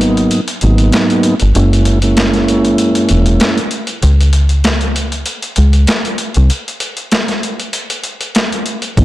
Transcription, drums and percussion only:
0.01 closed hi-hat medium
0.17 closed hi-hat soft
0.31 closed hi-hat medium
0.48 closed hi-hat medium
0.61 closed hi-hat medium
0.78 closed hi-hat soft
0.92 snare loud
0.92 snare medium
0.92 closed hi-hat medium
1.10 closed hi-hat medium
1.23 closed hi-hat medium
1.40 closed hi-hat medium
1.55 closed hi-hat loud
1.73 closed hi-hat medium
1.85 closed hi-hat medium
2.02 closed hi-hat medium
2.17 snare loud
2.17 snare medium
2.17 closed hi-hat medium
2.33 snare soft
2.33 closed hi-hat soft
2.48 closed hi-hat medium
2.65 closed hi-hat soft
2.78 closed hi-hat medium
2.95 closed hi-hat medium
3.09 closed hi-hat medium
3.26 closed hi-hat medium
3.40 snare loud
3.40 snare medium
3.40 closed hi-hat medium
3.58 closed hi-hat medium
3.71 closed hi-hat medium
3.87 closed hi-hat medium
4.02 closed hi-hat loud
4.21 closed hi-hat medium
4.33 closed hi-hat medium
4.49 closed hi-hat medium
4.64 snare loud
4.64 snare medium
4.64 closed hi-hat medium
4.81 closed hi-hat soft
4.96 closed hi-hat medium
5.12 closed hi-hat soft
5.26 closed hi-hat medium
5.42 closed hi-hat medium
5.56 closed hi-hat medium
5.73 closed hi-hat medium
5.87 snare loud
5.87 snare medium
5.87 closed hi-hat medium
6.05 closed hi-hat medium
6.18 closed hi-hat medium
6.34 closed hi-hat medium
6.50 closed hi-hat medium
6.68 closed hi-hat medium
6.80 closed hi-hat medium
6.97 closed hi-hat medium
7.12 snare loud
7.12 snare medium
7.12 closed hi-hat medium
7.28 snare soft
7.28 closed hi-hat soft
7.43 closed hi-hat medium
7.60 closed hi-hat soft
7.73 closed hi-hat medium
7.90 closed hi-hat medium
8.04 closed hi-hat medium
8.21 closed hi-hat medium
8.35 snare loud
8.35 snare medium
8.35 closed hi-hat medium
8.52 closed hi-hat medium
8.66 closed hi-hat medium
8.82 closed hi-hat medium
8.97 kick loud
8.97 closed hi-hat medium

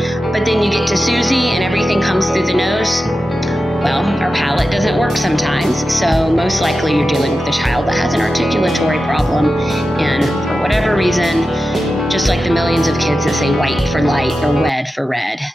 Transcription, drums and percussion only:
4.58 kick medium
4.58 closed hi-hat soft
5.10 closed hi-hat soft
5.61 closed hi-hat soft
6.12 kick medium
6.12 closed hi-hat soft
6.63 closed hi-hat soft
7.14 closed hi-hat soft
7.65 kick medium
7.65 closed hi-hat soft
8.17 closed hi-hat soft
8.68 snare medium
8.68 closed hi-hat soft
9.19 kick medium
9.19 closed hi-hat soft
9.70 closed hi-hat soft
10.21 snare medium
10.21 closed hi-hat soft
10.72 kick medium
10.72 closed hi-hat soft
11.23 closed hi-hat soft
11.75 snare medium
11.75 closed hi-hat soft
12.25 kick medium
12.25 closed hi-hat medium
12.77 closed hi-hat soft
13.28 snare medium
13.28 closed hi-hat soft
13.79 kick medium
13.79 closed hi-hat soft
14.30 closed hi-hat soft

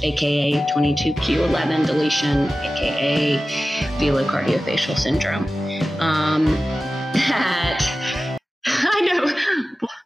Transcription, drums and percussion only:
0.19 open hi-hat soft
0.52 snare medium
0.84 mid tom medium
1.00 floor tom medium
1.17 kick loud
1.17 crash loud
1.51 open hi-hat soft
1.84 snare loud
1.84 open hi-hat medium
2.17 open hi-hat soft
2.33 kick medium
2.50 kick loud
2.50 open hi-hat medium
2.83 open hi-hat soft
3.16 snare loud
3.16 open hi-hat medium
3.48 open hi-hat medium
3.82 kick loud
3.82 open hi-hat medium
4.15 open hi-hat medium
4.48 snare medium
4.48 open hi-hat medium
4.81 open hi-hat medium
4.98 kick medium
5.14 kick loud
5.14 open hi-hat medium
5.48 open hi-hat soft
5.80 snare loud
5.80 open hi-hat medium
6.14 open hi-hat soft
6.47 kick loud
6.47 open hi-hat medium
6.80 open hi-hat soft
7.14 snare loud
7.14 open hi-hat medium
7.14 tambourine medium
7.48 open hi-hat soft
7.64 kick medium
7.80 kick loud
7.80 open hi-hat medium
8.14 open hi-hat medium

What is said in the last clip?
aka 22q11 deletion, aka velocardiofacial syndrome. Um, that I know.